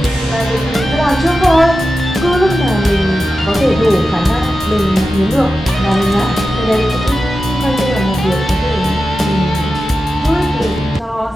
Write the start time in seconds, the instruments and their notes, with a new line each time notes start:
0.03 fingered electric bass C2, distorted electric guitar C3 G3 C4, kick, crash
0.40 fingered electric bass C2, closed hi-hat
0.57 closed hi-hat
0.74 fingered electric bass C2, lead electric guitar G5, snare, closed hi-hat
1.09 fingered electric bass C2, closed hi-hat
1.27 closed hi-hat
1.44 fingered electric bass C2, lead electric guitar A5, kick, closed hi-hat
1.79 fingered electric bass C2, closed hi-hat
1.97 lead electric guitar A5, closed hi-hat
2.15 fingered electric bass C2, lead electric guitar G5, snare, closed hi-hat
2.33 closed hi-hat
2.50 fingered electric bass C2, lead electric guitar G5, closed hi-hat
2.68 closed hi-hat
2.85 fingered electric bass D#2, distorted electric guitar D#3 A#3 D#4, lead electric guitar G5, kick, closed hi-hat
3.20 fingered electric bass D#2, closed hi-hat
3.38 lead electric guitar F5
3.54 fingered electric bass D#2, lead electric guitar D#5, snare, closed hi-hat
3.90 closed hi-hat
4.25 fingered electric bass D#2, kick, closed hi-hat
4.43 closed hi-hat
4.60 fingered electric bass D#2, closed hi-hat
4.79 closed hi-hat
4.95 fingered electric bass D#2, snare, closed hi-hat
5.14 closed hi-hat
5.31 fingered electric bass D#2, closed hi-hat
5.66 fingered electric bass B1, distorted electric guitar B2 F#3 B3, lead electric guitar D#5, kick, closed hi-hat
6.02 fingered electric bass B1, closed hi-hat
6.19 closed hi-hat
6.36 fingered electric bass B1, snare, closed hi-hat
6.72 fingered electric bass B1, lead electric guitar D#5, closed hi-hat
6.90 snare, closed hi-hat
7.08 fingered electric bass B1, kick, closed hi-hat
7.12 lead electric guitar B4
7.43 fingered electric bass B1, closed hi-hat
7.61 closed hi-hat
7.78 fingered electric bass B1, snare, closed hi-hat
7.82 lead electric guitar B4
7.96 closed hi-hat
8.14 fingered electric bass C#2, closed hi-hat
8.18 lead electric guitar A4
8.32 closed hi-hat
8.49 fingered electric bass D2, distorted electric guitar D3 A3 D4, kick, closed hi-hat
8.84 fingered electric bass D2, closed hi-hat
9.19 fingered electric bass D2, snare, closed hi-hat
9.55 closed hi-hat
9.74 snare
9.89 fingered electric bass D2, kick, closed hi-hat
10.07 closed hi-hat
10.25 fingered electric bass D2, kick, closed hi-hat
10.42 closed hi-hat
10.61 fingered electric bass D2, snare
10.78 high tom
10.95 fingered electric bass D2, mid tom